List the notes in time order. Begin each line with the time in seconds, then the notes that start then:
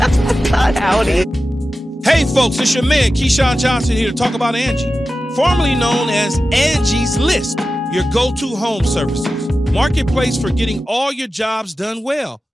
0.07 A1 E3 A3 B3, kick, closed hi-hat, shaker
0.11 C#4 F#4
0.19 G#4
0.35 shaker
0.47 kick, closed hi-hat
0.74 closed hi-hat, shaker
0.91 finger snap, snare, closed hi-hat, shaker
1.19 shaker
1.33 C#2, closed hi-hat, shaker
1.61 shaker
1.73 closed hi-hat, shaker
2.01 shaker
2.13 B1 E3 A3 B3, kick, closed hi-hat, shaker
2.19 C#4 F#4
2.42 closed hi-hat, shaker
2.58 finger snap, snare, closed hi-hat, shaker
2.83 kick, shaker
3.00 A1, kick, closed hi-hat
3.23 kick, closed hi-hat, shaker
3.40 B1 D3 A#3 B3, kick, closed hi-hat, shaker
3.45 D#3 C#4 F#4
3.68 shaker
3.80 kick, closed hi-hat
4.07 closed hi-hat, shaker
4.24 finger snap, snare, closed hi-hat, shaker
4.52 shaker
4.66 A#1 C#5, closed hi-hat, shaker
4.94 shaker
5.06 B4, closed hi-hat, shaker
5.34 shaker
5.47 A#1 D#3 A#3 B3, kick, closed hi-hat, shaker
5.51 C#4 F#4 G#4
5.75 closed hi-hat, shaker
5.91 A#4, finger snap, snare, closed hi-hat, shaker
6.18 shaker
6.33 F#1, kick, closed hi-hat
6.60 closed hi-hat, shaker
6.72 A1 E3 A3 B3 G#4, kick, closed hi-hat, shaker
6.77 C#4 G#4
7.01 shaker
7.13 kick, closed hi-hat, shaker
7.40 closed hi-hat, shaker
7.58 G#4, finger snap, snare, closed hi-hat, shaker
7.86 shaker
7.99 C#2, closed hi-hat, shaker
8.27 shaker
8.39 closed hi-hat, shaker
8.67 shaker
8.80 B1 E3 A3 B3, kick, closed hi-hat, shaker
8.85 C#4 G#4
9.08 closed hi-hat, shaker
9.24 finger snap, snare, closed hi-hat, shaker
9.50 kick, shaker
9.66 A1, kick, snare, closed hi-hat, shaker
9.90 kick, closed hi-hat, shaker
10.06 B1 D#3 A#3 B3, kick, closed hi-hat, shaker
10.10 C#4 F4
10.18 F#4
10.34 shaker
10.47 kick, closed hi-hat
10.74 closed hi-hat, shaker